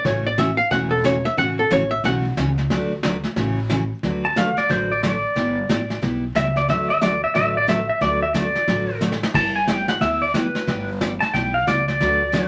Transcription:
0.04 upright bass A1, steel-string acoustic guitar C#3 E3 A3 C#4 F#4, hollow-body jazz guitar C#5, brush sweep, kick, snare
0.26 hollow-body jazz guitar D5
0.38 steel-string acoustic guitar C#3 E3 A3 C#4 F#4, hollow-body jazz guitar E5, kick, snare, hi-hat pedal
0.57 hollow-body jazz guitar F5
0.70 upright bass E1, steel-string acoustic guitar C#3 E3 A3 C#4 F#4, hollow-body jazz guitar F#5, brush sweep, kick, snare
0.91 hollow-body jazz guitar A4
1.04 steel-string acoustic guitar C#3 E3 A3 C#4 F#4, hollow-body jazz guitar C#5, kick, snare, hi-hat pedal
1.25 hollow-body jazz guitar E5, snare
1.37 upright bass A1, steel-string acoustic guitar C#3 E3 A3 C#4 F#4, hollow-body jazz guitar F#5, brush sweep, kick, snare
1.59 hollow-body jazz guitar A4
1.70 upright bass A1, steel-string acoustic guitar C#3 E3 A3 C#4 F#4, hollow-body jazz guitar C#5, kick, snare, hi-hat pedal
1.91 hollow-body jazz guitar E5
2.04 upright bass B1, steel-string acoustic guitar C#3 E3 A3 C#4 F#4, hollow-body jazz guitar F#5, brush sweep, kick, snare
2.37 upright bass C#2, steel-string acoustic guitar C#3 E3 A3 C#4 F#4, kick, snare, hi-hat pedal
2.58 snare
2.70 upright bass D2, steel-string acoustic guitar D3 F#3 A3 D4 F#4 B4, brush sweep, kick, snare
3.03 steel-string acoustic guitar D3 F#3 A3 D4 F#4 B4, kick, snare, hi-hat pedal
3.23 snare
3.36 upright bass A1, steel-string acoustic guitar C#3 E3 A3 C#4 F#4, brush sweep, kick, snare
3.69 steel-string acoustic guitar C#3 E3 A3 C#4 F#4, kick, snare, hi-hat pedal
4.03 upright bass D2, steel-string acoustic guitar D3 F#3 A3 D4 F#4 B4, brush sweep, kick, snare
4.25 pedal steel guitar A5
4.36 steel-string acoustic guitar D3 F#3 A3 D4 F#4 B4, pedal steel guitar F5, kick, snare, hi-hat pedal
4.57 pedal steel guitar D5, snare
4.69 upright bass A1, steel-string acoustic guitar D3 F#3 A3 D4 F#4 B4, pedal steel guitar C5, brush sweep, kick, snare
4.92 pedal steel guitar D5
5.03 steel-string acoustic guitar D3 F#3 A3 D4 F#4 B4, kick, snare, hi-hat pedal
5.35 upright bass G1, steel-string acoustic guitar G3 B3 E4 G4, brush sweep, kick, snare
5.69 upright bass A1, steel-string acoustic guitar G3 B3 E4 G4, kick, snare, hi-hat pedal
5.90 snare
6.02 upright bass B1, steel-string acoustic guitar G3 B3 E4 G4, brush sweep, kick, snare
6.35 upright bass C#2, steel-string acoustic guitar G3 B3 E4 G4, pedal steel guitar E5, kick, snare, hi-hat pedal
6.56 pedal steel guitar D5, snare
6.68 upright bass D2, steel-string acoustic guitar D3 F#3 A3 D4 F#4 B4, pedal steel guitar E5, brush sweep, kick, snare
6.90 pedal steel guitar E5
7.01 steel-string acoustic guitar D3 F#3 A3 D4 F#4 B4, pedal steel guitar D5, kick, snare, hi-hat pedal
7.24 pedal steel guitar E5
7.34 upright bass A1, steel-string acoustic guitar D3 F#3 A3 D4 F#4 B4, pedal steel guitar E5, brush sweep, kick, snare
7.57 pedal steel guitar D5
7.67 steel-string acoustic guitar D3 F#3 A3 D4 F#4 B4, pedal steel guitar E5, kick, snare, hi-hat pedal
7.89 pedal steel guitar E5
8.01 upright bass D2, steel-string acoustic guitar D3 F#3 A3 D4 F#4 B4, pedal steel guitar D5, brush sweep, kick, snare
8.23 pedal steel guitar E5
8.34 steel-string acoustic guitar D3 F#3 A3 D4 F#4 B4, pedal steel guitar D5, kick, snare, hi-hat pedal
8.55 snare
8.67 upright bass A1, steel-string acoustic guitar D3 F#3 A3 D4 F#4 B4, brush sweep, kick, snare
9.01 steel-string acoustic guitar D3 F#3 A3 D4 F#4 B4, snare, hi-hat pedal
9.12 snare
9.23 snare
9.34 upright bass G1, steel-string acoustic guitar G3 B3 E4 G4, pedal steel guitar A5, brush sweep, kick, snare, crash
9.56 pedal steel guitar G#5
9.67 steel-string acoustic guitar G3 B3 E4 G4, pedal steel guitar G5, kick, snare, hi-hat pedal
9.88 pedal steel guitar F#5, snare
10.01 upright bass D2, steel-string acoustic guitar G3 B3 E4 G4, pedal steel guitar E5, brush sweep, kick, snare
10.22 pedal steel guitar D5
10.34 steel-string acoustic guitar G3 B3 E4 G4, pedal steel guitar B4, kick, snare, hi-hat pedal
10.55 snare
10.67 upright bass G1, steel-string acoustic guitar G3 B3 E4 G4, brush sweep, kick, snare
11.01 steel-string acoustic guitar G3 B3 E4 G4, kick, snare, hi-hat pedal
11.20 pedal steel guitar A5, snare
11.33 upright bass B1, steel-string acoustic guitar G3 B3 E4 G4, pedal steel guitar G5, brush sweep, kick, snare
11.54 pedal steel guitar F5
11.67 upright bass C#2, steel-string acoustic guitar G3 B3 E4 G4, pedal steel guitar D5, kick, snare, hi-hat pedal
11.88 pedal steel guitar D5, snare
12.00 upright bass D2, steel-string acoustic guitar D3 F#3 A3 D4 F#4 B4, brush sweep, kick, snare
12.32 steel-string acoustic guitar D3 F#3 A3 D4 F#4 B4, kick, snare, hi-hat pedal

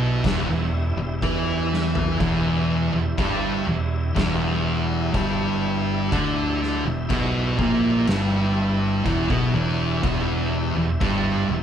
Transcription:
Already playing: fingered electric bass B1, distorted electric guitar B2 B3, tonewheel organ E4 G4 E5
0.24 fingered electric bass E1, distorted electric guitar E2 E3, kick, snare, crash
0.48 fingered electric bass E1, distorted electric guitar E2
0.97 fingered electric bass E1, distorted electric guitar E2
1.22 fingered electric bass E2, distorted electric guitar E3 E4, kick, crash
1.73 snare
1.95 floor tom
2.20 fingered electric bass E1, distorted electric guitar E2 E3, kick, crash
2.93 fingered electric bass E1, distorted electric guitar E2
3.17 fingered electric bass G1, distorted electric guitar G2 G3, kick, crash
3.67 fingered electric bass E1, distorted electric guitar E2
4.14 fingered electric bass E1, distorted electric guitar E2 E3, kick, snare, crash
5.14 fingered electric bass G1, distorted electric guitar G2 G3, kick, crash
6.11 fingered electric bass D2, distorted electric guitar D3 D4, kick, crash
6.63 snare
6.85 fingered electric bass E1, distorted electric guitar E2
7.09 fingered electric bass B1, distorted electric guitar B2 B3, kick, crash
7.58 fingered electric bass A#1, distorted electric guitar A#2 A#3, kick
8.07 fingered electric bass G1, distorted electric guitar G2 G3, snare, crash
9.05 fingered electric bass E1, distorted electric guitar E2 E3, kick, crash
9.29 fingered electric bass B1, distorted electric guitar B2 B3, kick
9.53 fingered electric bass E1, distorted electric guitar E2 E3
10.03 fingered electric bass E1, distorted electric guitar E2 E3, kick, crash
10.76 fingered electric bass E1, distorted electric guitar E2
11.00 fingered electric bass G1, distorted electric guitar G2 G3, kick, crash
11.49 fingered electric bass E1, distorted electric guitar E2

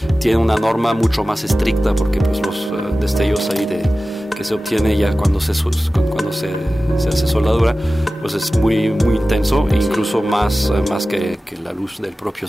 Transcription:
Already playing: tine electric piano D#3 D#4 F4 G4 C#5
0.09 kick
0.33 analog synth bass D#2
0.57 cross-stick, closed hi-hat
1.03 kick, closed hi-hat
1.48 analog synth bass G#1, tine electric piano G#3 D#4 G4 A#4 C5, kick, closed hi-hat
1.98 closed hi-hat
2.19 tine electric piano G#3 D#4 G4 A#4 D#5, kick
2.44 cross-stick, closed hi-hat
2.91 analog synth bass C2
3.12 tine electric piano G#3 D#4 G4 A#4 D#5
3.36 closed hi-hat
3.84 kick
4.32 cross-stick, closed hi-hat
4.77 analog synth bass D2, tine electric piano G#3 D#4 G4 A#4 C5, closed hi-hat
5.25 analog synth bass D#2, kick, closed hi-hat
5.73 closed hi-hat
5.94 tine electric piano D#3 D#4 F4 F#4 C#5, kick
6.19 cross-stick, closed hi-hat
6.66 analog synth bass A#1
6.88 tine electric piano D#3 D#4 F4 F#4 C#5
7.12 analog synth bass C#2, closed hi-hat
7.59 kick
7.83 analog synth bass D#2
8.07 cross-stick, closed hi-hat
8.52 tine electric piano D#3 D#4 F4 F#4 C#5, kick, closed hi-hat
8.98 analog synth bass G#1, tine electric piano G#3 D#4 G4 A#4 C5, kick, closed hi-hat
9.48 closed hi-hat
9.69 tine electric piano G#3 D#4 G4 A#4 C5, kick
9.94 cross-stick, closed hi-hat
10.41 analog synth bass C2
10.62 tine electric piano G#3 D#4 G4 A#4 C5
10.86 closed hi-hat

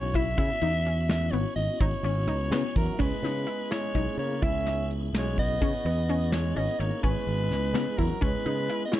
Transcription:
Already playing: fingered electric bass B1, tonewheel organ B3 C#4 E4 F#4, soprano saxophone C#5
0.14 synth arpeggio sound E4, soprano saxophone E5, kick, closed hi-hat
0.38 fingered electric bass C#3, synth arpeggio sound E4, kick, closed hi-hat
0.62 fingered electric bass E2, synth arpeggio sound D#4, closed hi-hat
0.86 synth arpeggio sound C#4, closed hi-hat
1.09 soprano saxophone E5, snare, closed hi-hat
1.31 fingered electric bass G#1, synth arpeggio sound B3, soprano saxophone C#5, closed hi-hat
1.56 fingered electric bass G#1, soprano saxophone D#5, closed hi-hat
1.80 fingered electric bass G#1, synth arpeggio sound D#4, soprano saxophone C#5, kick, closed hi-hat
2.03 fingered electric bass G#1, synth arpeggio sound C#4, closed hi-hat
2.27 fingered electric bass C#2, synth arpeggio sound D#4, closed hi-hat
2.51 fingered electric bass C#3, synth arpeggio sound B3, tonewheel organ G#5, snare, closed hi-hat
2.75 fingered electric bass E2, soprano saxophone A#4, tonewheel organ E5, kick, closed hi-hat
2.79 flugelhorn F#3
2.97 fingered electric bass C#2, tonewheel organ B3 C#4 E4 G#4, synth arpeggio sound C#4, soprano saxophone B4, kick, crash
3.03 flugelhorn G#3
3.23 fingered electric bass C#3, synth arpeggio sound D#4, snare, closed hi-hat
3.47 synth arpeggio sound E4, closed hi-hat
3.71 flugelhorn G#3, synth arpeggio sound E4, soprano saxophone C#5, snare, closed hi-hat
3.95 fingered electric bass B1, synth arpeggio sound D#4, kick, closed hi-hat
4.17 fingered electric bass C#3, flugelhorn A#3, soprano saxophone C#5, closed hi-hat
4.42 fingered electric bass C#2, flugelhorn C#4, synth arpeggio sound E4, soprano saxophone E5, kick, closed hi-hat
4.66 synth arpeggio sound D#4, snare, closed hi-hat
4.91 closed hi-hat
5.13 fingered electric bass B1, flugelhorn G#3, snare, closed hi-hat
5.18 soprano saxophone C#5
5.38 flugelhorn B3, soprano saxophone D#5, kick, closed hi-hat
5.61 fingered electric bass C#3, synth arpeggio sound C#4, kick, closed hi-hat
5.85 fingered electric bass E2, synth arpeggio sound B3, closed hi-hat
6.09 synth arpeggio sound C#4, closed hi-hat
6.32 flugelhorn G#3, soprano saxophone C#5, snare, closed hi-hat
6.56 fingered electric bass G#1, flugelhorn B3, synth arpeggio sound C#4, soprano saxophone D#5, closed hi-hat
6.79 fingered electric bass G#1, flugelhorn A#3, synth arpeggio sound D#4, soprano saxophone C#5, closed hi-hat
7.03 fingered electric bass G#1, flugelhorn G#3, synth arpeggio sound C#4, soprano saxophone B4, kick, closed hi-hat
7.27 fingered electric bass G#1, closed hi-hat
7.50 fingered electric bass C#2, snare, closed hi-hat
7.74 fingered electric bass C#3, synth arpeggio sound B3, snare, closed hi-hat
7.98 fingered electric bass E2, flugelhorn F#3, synth arpeggio sound E4, soprano saxophone A#4, kick, closed hi-hat
8.21 fingered electric bass C#2, flugelhorn G#3, tonewheel organ B3 C#4 E4 G#4, synth arpeggio sound C#4, soprano saxophone B4, kick, closed hi-hat
8.46 fingered electric bass C#3, synth arpeggio sound D#4, closed hi-hat
8.69 synth arpeggio sound E4, closed hi-hat
8.85 flugelhorn B3, soprano saxophone D#5
8.92 flugelhorn G#3, synth arpeggio sound E4, soprano saxophone C#5, snare, closed hi-hat

